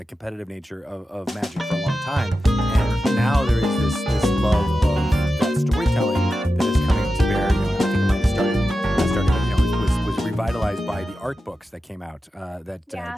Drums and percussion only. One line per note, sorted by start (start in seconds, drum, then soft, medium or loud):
1.27 snare medium
1.43 snare medium
1.56 high tom medium
1.71 high tom medium
1.86 mid tom medium
2.16 floor tom medium
2.32 floor tom loud
2.45 kick loud
2.45 closed hi-hat medium
2.61 closed hi-hat soft
2.75 kick medium
2.75 closed hi-hat medium
2.90 closed hi-hat medium
3.06 snare loud
3.21 closed hi-hat soft
3.35 kick medium
3.35 closed hi-hat medium
3.49 kick medium
3.49 closed hi-hat soft
3.64 closed hi-hat medium
3.79 closed hi-hat medium
3.94 closed hi-hat medium
4.08 snare soft
4.08 closed hi-hat soft
4.23 snare medium
4.38 closed hi-hat medium
4.52 kick medium
4.52 open hi-hat medium
4.68 closed hi-hat soft
4.82 kick loud
4.82 closed hi-hat medium
4.98 closed hi-hat soft
5.12 kick medium
5.12 closed hi-hat medium
5.27 closed hi-hat soft
5.42 snare loud
5.57 closed hi-hat soft
5.71 kick medium
5.71 closed hi-hat medium
5.86 kick medium
5.86 snare soft
5.86 closed hi-hat soft
6.01 closed hi-hat medium
6.15 closed hi-hat medium
6.31 closed hi-hat medium
6.45 closed hi-hat soft
6.60 snare medium
6.74 kick medium
6.74 snare soft
6.74 closed hi-hat medium
6.90 kick loud
6.90 open hi-hat medium
7.05 closed hi-hat soft
7.20 kick loud
7.20 closed hi-hat medium
7.35 closed hi-hat soft
7.50 kick medium
7.50 closed hi-hat medium
7.64 closed hi-hat soft
7.80 snare loud
7.94 closed hi-hat soft
8.09 kick medium
8.09 closed hi-hat medium
8.24 kick medium
8.24 snare soft
8.24 closed hi-hat soft
8.38 closed hi-hat medium
8.54 closed hi-hat medium
8.68 closed hi-hat medium
8.83 closed hi-hat soft
8.98 snare loud
9.13 closed hi-hat medium
9.28 kick loud
9.28 open hi-hat medium
9.44 closed hi-hat soft
9.58 kick loud
9.58 closed hi-hat medium
9.73 closed hi-hat soft
9.87 kick medium
9.87 closed hi-hat medium
10.02 closed hi-hat medium
10.18 snare loud
10.33 closed hi-hat soft
10.47 kick medium
10.47 open hi-hat medium
10.62 kick medium
10.62 closed hi-hat soft
10.77 closed hi-hat medium
10.93 closed hi-hat medium
11.08 closed hi-hat medium
11.23 snare soft
11.23 closed hi-hat soft
11.38 snare loud
11.52 kick medium
11.52 snare soft
11.52 closed hi-hat medium
11.67 kick medium
11.67 open hi-hat medium